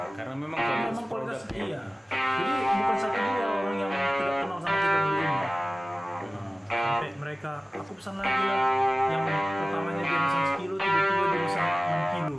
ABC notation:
X:1
M:4/4
L:1/8
Q:"Swing" 1/4=78
K:Gm
V:1 name="Overdriven electric guitar" clef=bass
G,, B,, G,, z G,, C,3 | G,,2 ^C, G,, G, G,, F,,2 | G,, B,, G,, z G,, C,3 | G,,2 ^C, G,, G, G,, F,,2 |]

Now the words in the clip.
Karena memang kualitas Memang kualitas produknya. iya. Jadi bukan satu dua orang yang tidak kenal sama kita beli ini. Hmm. Sampai mereka aku pesan lagi lah. Yang pertamanya dia pesan sekilo, tiba-tiba dia pesan 6 kilo.